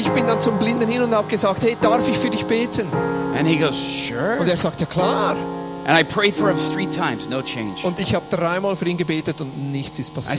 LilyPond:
<<
  \new Staff \with { instrumentName = "Grand piano" } { \time 4/4 \key ees \dorian \tempo 4 = 70 <ges ees' aes' c''>4.~ <ges ees' aes' c''>16 r8. <ges ees' aes' c''>4. | <f des' aes' bes'>4.~ <f des' aes' bes'>16 r8. <f des' aes' bes'>4. | <ees des' ges' bes'>1 | }
  \new Staff \with { instrumentName = "Grand piano" } { \clef bass \time 4/4 \key ees \dorian <aes,, aes,>1 | <des, des>1 | ees,1 | }
>>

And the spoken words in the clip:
ich bin dann zum Blinden hin und habe gesagt, hey, darf ich für dich beten? And he goes, Sure. Und er sagt, ja klar. And I prayed for him three times, no change. Und ich habe dreimal für ihn gebetet und nichts ist I passiert.